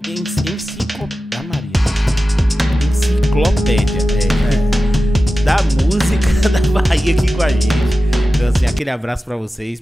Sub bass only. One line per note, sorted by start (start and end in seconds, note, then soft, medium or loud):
1.75 2.58 G#1 loud
2.60 3.44 B1 medium
3.45 4.07 G#1 loud
4.09 5.14 D#1 loud
5.15 5.99 G#1 loud
6.00 6.59 B1 medium
6.59 6.84 A#1 medium
6.85 7.48 G#1 loud
7.49 7.90 B1 medium
7.92 8.54 G#1 loud
8.55 8.79 G#1 loud